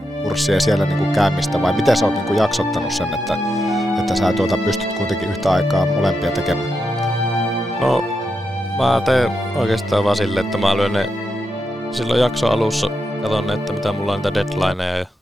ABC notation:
X:1
M:6/8
L:1/16
Q:3/8=43
K:Dm
V:1 name="Violin section"
d3 e f2 g4 a2 | ^g4 ^f2 e6 | d3 e f2 g4 a2 | g4 f2 e6 |
d12 |]
V:2 name="Violin section"
z2 [Ad]4 [Bd]2 [Bd]4 | z2 [^Gd]4 [A^c]2 [Ac]4 | z2 [Ad]4 [Bd]2 [Bd]4 | z2 [Bd]4 [A^c]2 [Ac]4 |
[Ad]12 |]
V:3 name="Viola section"
z2 [F,D]4 [F,D]2 [F,D]4 | z2 [^G,E]4 [=G,E]2 [G,E]4 | z2 [F,F]4 [F,F]2 [F,F]4 | z2 [G,F]4 [G,E]2 [G,E]4 |
[A,F]12 |]
V:4 name="Cello section" clef=bass
D,6 B,,6 | =B,,6 A,,6 | D,6 B,,6 | G,,6 A,,6 |
D,12 |]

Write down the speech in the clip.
kurssia siellä niin kuin käymistä, vai miten sä oot niin kuin jaksottanut sen, että, että sä tuota pystyt kuitenkin yhtä aikaa molempia tekemään? No mä teen oikeastaan vaan silleen, että mä lyön ne silloin jakso alussa, katson ne, että mitä mulla on niitä deadlineja ja